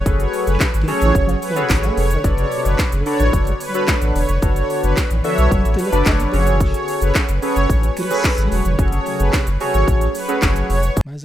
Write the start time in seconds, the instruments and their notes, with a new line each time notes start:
Already playing: ambient pad F#3 A3 G#5
0.06 sub bass F#1, analog polysynth C#4 F#4 G#4 A4 B4, kick, closed hi-hat, shaker
0.20 supersaw synth C#5, closed hi-hat, shaker
0.33 open hi-hat, shaker
0.47 sub bass F#1, supersaw synth B4, closed hi-hat, shaker
0.60 kick, snare, clap, closed hi-hat, shaker
0.74 sub bass G#1, closed hi-hat, shaker
0.88 analog polysynth C#4 F#4 G#4 A4 C#5, supersaw synth C#5, open hi-hat, shaker
1.02 sub bass A1, closed hi-hat, shaker
1.15 sub bass F#1, kick, closed hi-hat, shaker
1.29 closed hi-hat, shaker
1.42 supersaw synth B4, open hi-hat, shaker
1.56 analog polysynth C#4 F#4 G#4 A4 C#5, closed hi-hat, shaker
1.69 sub bass G#1, supersaw synth C#5, kick, snare, clap, closed hi-hat, shaker
1.83 closed hi-hat, shaker
1.97 sub bass F1, supersaw synth C#5, open hi-hat, shaker
2.11 closed hi-hat, shaker
2.24 sub bass F#1, ambient pad D3 B3 A4, analog polysynth D4 F#4 A4 B4 D5, kick, closed hi-hat, shaker
2.38 supersaw synth C#5, closed hi-hat, shaker
2.52 open hi-hat, shaker
2.65 sub bass F#1, supersaw synth B4, closed hi-hat, shaker
2.79 kick, snare, clap, closed hi-hat, shaker
2.92 sub bass F#1, closed hi-hat, shaker
3.06 analog polysynth D4 F#4 A4 B4 D5, supersaw synth C#5, open hi-hat, shaker
3.20 sub bass A1, closed hi-hat, shaker
3.33 sub bass F#1, kick, closed hi-hat, shaker
3.47 closed hi-hat, shaker
3.60 supersaw synth B4, open hi-hat, shaker
3.74 analog polysynth D4 F#4 A4 B4 C#5, closed hi-hat, shaker
3.88 kick, snare, clap, closed hi-hat, shaker
4.02 sub bass A1, closed hi-hat, shaker
4.15 sub bass E1, supersaw synth C#5, open hi-hat, shaker
4.29 sub bass F1, closed hi-hat, shaker
4.42 sub bass F#1, analog polysynth D4 F#4 A4 B4 C#5, kick, closed hi-hat, shaker
4.56 supersaw synth C#5, closed hi-hat, shaker
4.70 open hi-hat, shaker
4.83 sub bass F#1, supersaw synth B4, closed hi-hat, shaker
4.97 kick, snare, clap, closed hi-hat, shaker
5.11 sub bass A1, closed hi-hat, shaker
5.24 analog polysynth D4 F#4 A4 B4 E5, supersaw synth C#5, open hi-hat, shaker
5.38 sub bass B1, closed hi-hat, shaker
5.51 sub bass F#1, kick, closed hi-hat, shaker
5.65 sub bass A1, closed hi-hat, shaker
5.79 supersaw synth B4, open hi-hat, shaker
5.92 sub bass F#1, analog polysynth D4 F#4 A4 B4 D5, closed hi-hat, shaker
6.06 sub bass F#1, supersaw synth C#5, kick, snare, clap, closed hi-hat, shaker
6.20 closed hi-hat, shaker
6.33 sub bass F#1, ambient pad F#3 A3 G#5, analog polysynth C#4 F#4 G#4 A4 C#5, supersaw synth C#5, open hi-hat, shaker
6.47 closed hi-hat, shaker
6.60 kick, closed hi-hat, shaker
6.74 supersaw synth C#5, closed hi-hat, shaker
6.88 open hi-hat, shaker
7.01 sub bass F#1, supersaw synth B4, closed hi-hat, shaker
7.15 kick, snare, clap, closed hi-hat, shaker
7.29 sub bass F#1, closed hi-hat, shaker
7.42 analog polysynth C#4 F#4 G#4 A4 B4, supersaw synth C#5, open hi-hat, shaker
7.56 sub bass F#1, closed hi-hat, shaker
7.70 sub bass A1, kick, closed hi-hat, shaker
7.83 closed hi-hat, shaker
7.97 supersaw synth B4, open hi-hat, shaker
8.10 analog polysynth C#4 F#4 G#4 A4 C#5, closed hi-hat, shaker
8.24 kick, snare, clap, closed hi-hat, shaker
8.38 sub bass G#1, closed hi-hat, shaker
8.51 sub bass E1, supersaw synth C#5, open hi-hat, shaker
8.65 sub bass F1, closed hi-hat, shaker
8.78 sub bass F#1, analog polysynth C#4 F#4 G#4 A4 C#5, kick, closed hi-hat, shaker
8.92 supersaw synth C#5, closed hi-hat, shaker
9.06 open hi-hat, shaker
9.20 sub bass F#1, supersaw synth B4, closed hi-hat, shaker
9.33 kick, snare, clap, closed hi-hat, shaker
9.47 sub bass F#1, closed hi-hat, shaker
9.60 analog polysynth C#4 F#4 G#4 A4 C#5, supersaw synth C#5, open hi-hat, shaker
9.74 sub bass G#1, closed hi-hat, shaker
9.88 sub bass A1, kick, closed hi-hat, shaker
10.01 closed hi-hat, shaker
10.15 supersaw synth B4, open hi-hat, shaker
10.28 analog polysynth C#4 F#4 G#4 A4 C#5, closed hi-hat, shaker
10.42 sub bass F#1, supersaw synth C#5, kick, snare, clap, closed hi-hat, shaker
10.56 closed hi-hat, shaker
10.70 sub bass F1, supersaw synth C#5, open hi-hat, shaker
10.83 closed hi-hat, shaker
10.97 sub bass F#1, analog polysynth C#4 E4 G#4 B4 C#5, kick, closed hi-hat, shaker